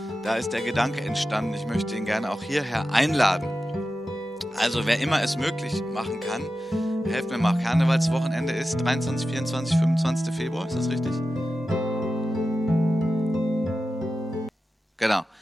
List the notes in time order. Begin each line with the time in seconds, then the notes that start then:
Already playing: G3
0.09 A4
0.25 B4
0.42 A4
0.57 B4
0.73 D3
1.08 F4
1.42 B4
1.74 G3
2.07 B4
2.42 B4
2.74 D3
3.09 F4
3.42 B4
3.74 G3
4.07 B4
4.40 A4
4.58 B4
4.73 D3
5.07 F4
5.39 B4
5.72 G3
6.06 A4
6.22 B4
6.39 B4
6.71 A3
7.05 G3
7.40 F3
7.72 E3
8.07 E4
8.40 A4
8.72 B2
9.07 D4
9.38 C5
9.70 E3
10.05 E4
10.37 A4
10.71 B2
11.05 D4
11.36 C5
11.68 A2 A3 C4 G4 C5
12.02 G4
12.35 A4
12.68 E3
13.01 C4
13.34 C5
13.66 A2
14.01 G4
14.33 A4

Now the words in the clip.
da ist der Gedanke entstanden, ich möchte ihn gerne auch hierher einladen. Also wer immer es möglich machen kann, helft mir mal, Karnevalswochenende ist 23, 24, 25. Februar, ist das richtig? Genau.